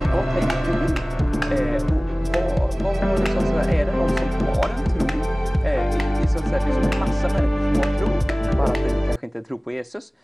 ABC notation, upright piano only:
X:1
M:4/4
L:1/16
Q:"Swing 16ths" 1/4=131
K:Flyd
V:1 name="Upright piano"
C,4- C, z4 z D,4- D, z | E,4- E, z4 z G, B, C4- | C z C4- C z8 z | z2 F4- F z3 C4- C z |
D4- D z3 E G A4- A z |]